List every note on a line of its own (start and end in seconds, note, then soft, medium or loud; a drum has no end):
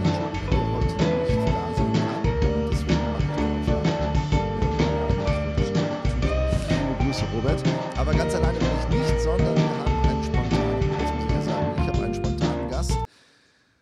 0.00 0.13 F#2 loud
0.00 0.50 F#3 medium
0.00 0.38 A3 medium
0.00 2.38 A3 medium
0.00 0.22 A3 medium
0.00 0.38 D4 medium
0.00 0.50 D4 medium
0.00 0.23 D4 loud
0.00 0.38 F#4 medium
0.00 0.38 A4 medium
0.00 0.38 D5 loud
0.04 0.23 F#4 loud
0.04 0.23 A4 loud
0.04 snare medium
0.04 ride medium
0.20 snare soft
0.33 0.41 F#1 loud
0.33 ride medium
0.42 0.49 G1 medium
0.48 0.76 A1 loud
0.48 1.25 A2 medium
0.48 3.34 G3 medium
0.48 1.28 C#4 medium
0.48 2.39 C#4 medium
0.48 1.28 E4 medium
0.48 1.28 G4 medium
0.48 1.28 A4 medium
0.48 0.52 B4 medium
0.48 1.28 C#5 medium
0.48 kick loud
0.48 ride medium
0.53 1.01 A4 loud
0.82 0.96 E2 medium
0.82 kick loud
0.82 ride medium
0.98 1.24 E2 loud
0.98 1.18 G3 medium
0.98 1.18 C#4 loud
0.98 1.18 E4 medium
0.98 1.19 A4 medium
0.98 1.48 B4 loud
0.98 snare loud
0.98 ride medium
1.29 1.43 A2 loud
1.29 kick medium
1.29 ride medium
1.37 1.47 G3 soft
1.37 1.47 C#4 medium
1.37 1.47 E4 medium
1.37 1.46 A4 medium
1.46 1.71 E2 loud
1.46 2.24 A4 medium
1.46 kick loud
1.46 ride medium
1.77 2.04 A2 loud
1.77 2.28 C#4 medium
1.77 2.29 E4 medium
1.77 2.29 G4 medium
1.77 2.29 A4 medium
1.77 2.29 C#5 medium
1.77 kick medium
1.77 ride medium
1.94 2.13 G3 medium
1.94 2.14 C#4 medium
1.94 2.14 E4 medium
1.94 2.14 A4 medium
1.94 snare medium
1.94 ride medium
2.10 snare soft
2.24 2.31 A1 medium
2.24 2.69 A#4 medium
2.24 kick medium
2.24 ride medium
2.33 2.40 C#2 medium
2.42 2.67 D2 loud
2.42 3.16 D3 medium
2.42 3.18 A#3 medium
2.42 3.36 A#3 medium
2.42 6.19 D4 medium
2.42 3.19 D4 medium
2.42 3.19 G4 medium
2.42 3.19 A#4 medium
2.42 2.49 C#5 medium
2.42 kick loud
2.42 ride medium
2.48 3.22 D5 medium
2.72 2.86 D2 medium
2.72 kick medium
2.72 ride medium
2.89 3.15 D2 medium
2.89 3.08 A#3 medium
2.89 3.08 D4 medium
2.89 3.09 G4 loud
2.89 3.09 A#4 medium
2.89 snare loud
2.89 ride medium
3.19 3.34 D3 medium
3.19 kick medium
3.19 ride medium
3.29 3.38 A#3 medium
3.29 3.38 D4 medium
3.29 3.37 G4 medium
3.29 3.37 A#4 medium
3.37 3.62 D2 loud
3.37 4.11 D3 medium
3.37 4.32 F#3 medium
3.37 3.61 A3 medium
3.37 4.32 A3 medium
3.37 3.61 D4 medium
3.37 3.61 F#4 medium
3.37 3.61 A4 medium
3.37 3.61 D5 loud
3.37 ride medium
3.67 4.19 A3 medium
3.67 4.19 D4 medium
3.67 4.19 F#4 medium
3.67 4.19 A4 medium
3.67 4.19 D5 loud
3.67 muted fingered electric bass stroke soft
3.67 kick medium
3.67 ride medium
3.76 3.83 D#2 medium
3.84 4.03 A3 loud
3.84 4.03 D4 medium
3.84 4.04 F#4 loud
3.84 4.04 A4 loud
3.84 4.13 F#5 medium
3.84 muted fingered electric bass stroke soft
3.84 snare loud
3.84 ride medium
3.99 4.12 D2 medium
3.99 snare soft
4.14 4.29 D3 medium
4.14 4.32 A5 medium
4.14 kick loud
4.14 open hi-hat medium
4.14 ride medium
4.32 4.57 G1 loud
4.32 5.06 G2 medium
4.32 10.95 G3 medium
4.32 5.09 A#3 medium
4.32 6.21 A#3 medium
4.32 5.09 D4 medium
4.32 5.09 G4 medium
4.32 4.77 A4 medium
4.32 5.09 D5 medium
4.32 kick loud
4.32 hi-hat pedal medium
4.32 ride medium
4.62 4.76 D2 medium
4.62 kick loud
4.62 ride medium
4.71 snare soft
4.79 5.04 D2 loud
4.79 4.98 G3 medium
4.79 4.99 A#3 loud
4.79 4.99 D4 medium
4.79 4.99 G4 medium
4.79 5.25 A#4 medium
4.79 snare loud
4.79 ride medium
5.10 5.24 G2 medium
5.10 kick medium
5.10 ride medium
5.18 5.28 G3 soft
5.18 5.27 A#3 medium
5.18 5.27 D4 medium
5.18 5.27 G4 medium
5.18 snare soft
5.26 5.52 D2 loud
5.26 6.22 D5 medium
5.26 kick medium
5.26 ride medium
5.57 5.84 G2 medium
5.57 6.09 A#3 medium
5.57 6.09 D4 medium
5.57 6.09 G4 medium
5.57 6.09 A#4 medium
5.57 6.09 D5 medium
5.57 kick loud
5.57 ride medium
5.74 5.94 G3 medium
5.74 5.94 A#3 medium
5.74 5.94 D4 medium
5.74 5.95 G4 loud
5.74 snare medium
5.74 ride medium
5.90 snare soft
6.04 6.12 G1 loud
6.04 kick medium
6.04 ride medium
6.13 6.21 A#1 medium
6.22 6.47 C2 loud
6.22 6.97 C3 medium
6.22 6.99 C4 medium
6.22 8.12 C4 medium
6.22 7.00 D#4 medium
6.22 10.00 D#4 medium
6.22 7.00 G4 medium
6.22 7.00 C5 medium
6.22 6.30 D5 medium
6.22 6.67 D#5 loud
6.22 kick loud
6.22 ride medium
6.30 7.03 D#5 medium
6.52 6.67 G1 medium
6.52 kick medium
6.52 ride medium
6.62 snare soft
6.68 7.02 G1 medium
6.68 6.89 G3 medium
6.68 6.89 C4 medium
6.68 6.89 D#4 medium
6.68 6.90 G4 medium
6.68 6.77 D#5 loud
6.68 snare loud
6.68 ride medium
7.00 7.14 C3 loud
7.00 7.91 G5 loud
7.00 kick medium
7.00 ride medium
7.08 7.18 G3 medium
7.08 7.18 C4 medium
7.08 7.18 D#4 medium
7.08 7.17 G4 medium
7.18 7.43 G1 loud
7.18 ride medium
7.47 7.75 C3 loud
7.47 7.99 C4 medium
7.47 8.00 D#4 medium
7.47 7.99 G4 medium
7.47 7.99 C5 medium
7.47 8.00 D5 medium
7.47 kick loud
7.47 ride medium
7.65 7.84 G3 medium
7.65 7.85 C4 medium
7.65 7.85 D#4 loud
7.65 7.85 G4 medium
7.65 snare loud
7.65 ride medium
7.80 snare soft
7.95 8.03 C2 medium
7.95 ride medium
8.05 8.12 D2 medium
8.13 8.43 D#2 loud
8.13 8.87 D#3 medium
8.13 8.90 A#3 medium
8.13 10.02 A#3 medium
8.13 8.90 D#4 medium
8.13 8.90 G4 medium
8.13 8.90 A#4 medium
8.13 8.62 A#4 loud
8.13 8.90 D#5 medium
8.13 kick loud
8.13 ride medium
8.43 8.57 A#1 medium
8.43 kick medium
8.43 ride medium
8.53 snare soft
8.60 8.86 A#1 medium
8.60 8.80 G3 medium
8.60 8.80 A#3 medium
8.60 8.81 D#4 medium
8.60 8.81 G4 medium
8.60 8.70 C5 loud
8.60 snare loud
8.60 ride medium
8.91 9.05 D#3 loud
8.91 9.56 A#4 loud
8.91 kick medium
8.91 ride medium
9.00 9.09 G3 soft
9.00 9.09 A#3 medium
9.00 9.08 D#4 medium
9.00 9.08 G4 medium
9.00 snare soft
9.09 9.34 A#1 medium
9.09 kick loud
9.09 ride medium
9.39 9.66 D#3 loud
9.39 9.90 A#3 medium
9.39 9.90 D#4 medium
9.39 9.43 F#4 medium
9.39 9.90 A#4 medium
9.39 9.90 D#5 medium
9.39 kick loud
9.39 ride medium
9.45 9.93 G4 medium
9.55 9.74 G3 medium
9.55 9.75 A#3 loud
9.55 9.75 D#4 loud
9.55 9.65 G4 loud
9.55 9.76 G4 loud
9.55 snare medium
9.55 ride medium
9.72 snare soft
9.86 9.94 D#2 medium
9.86 10.31 A4 loud
9.86 kick loud
9.86 ride medium
9.95 10.02 C2 medium
10.03 10.29 D2 loud
10.03 10.77 D3 medium
10.03 11.92 A3 medium
10.03 10.80 A3 medium
10.03 10.80 D4 medium
10.03 11.92 D4 medium
10.03 10.80 G4 medium
10.03 10.80 A4 medium
10.03 10.81 D5 medium
10.03 kick loud
10.03 ride medium
10.34 10.48 A1 medium
10.34 10.39 F#4 medium
10.34 kick medium
10.34 ride medium
10.43 snare soft
10.51 10.76 A1 medium
10.51 10.70 A3 loud
10.51 10.70 D4 medium
10.51 10.70 G4 medium
10.51 10.96 G4 medium
10.51 10.71 A4 loud
10.51 snare loud
10.51 ride medium
10.81 10.96 D3 loud
10.81 kick medium
10.81 ride medium
10.90 10.99 A3 medium
10.90 10.99 D4 medium
10.90 10.99 G4 medium
10.90 10.99 A4 medium
10.90 snare soft
10.98 11.23 D2 loud
10.98 11.73 D3 medium
10.98 11.93 F#3 medium
10.98 11.23 A3 medium
10.98 11.24 D4 medium
10.98 11.24 F#4 medium
10.98 11.73 A4 medium
10.98 11.24 A4 medium
10.98 11.24 D5 medium
10.98 ride medium
11.29 11.56 D3 loud
11.29 11.81 A3 medium
11.29 11.81 D4 medium
11.29 11.81 F#4 medium
11.29 11.81 A4 medium
11.29 11.81 D5 medium
11.29 kick loud
11.29 ride medium
11.46 11.65 A3 medium
11.46 11.66 D4 loud
11.46 11.66 F#4 medium
11.46 11.66 A4 loud
11.46 snare medium
11.62 mid tom medium
11.77 11.84 D2 loud
11.77 12.90 F4 medium
11.77 floor tom loud
11.84 11.92 F#1 medium
11.93 12.19 G1 medium
11.93 12.68 G2 medium
11.93 12.71 A#3 medium
11.93 12.71 D4 medium
11.93 12.71 F4 medium
11.93 12.71 G4 medium
11.93 kick loud
11.93 closed hi-hat medium
12.24 12.63 D2 medium
12.24 kick medium
12.24 closed hi-hat medium
12.41 12.60 A#3 medium
12.41 12.60 D4 loud
12.41 12.61 F4 medium
12.41 12.61 A#4 loud
12.41 snare loud
12.41 closed hi-hat medium
12.72 12.86 C2 medium
12.72 closed hi-hat medium
12.89 13.05 A#1 loud
12.89 13.05 A4 medium
12.89 kick medium
12.89 closed hi-hat medium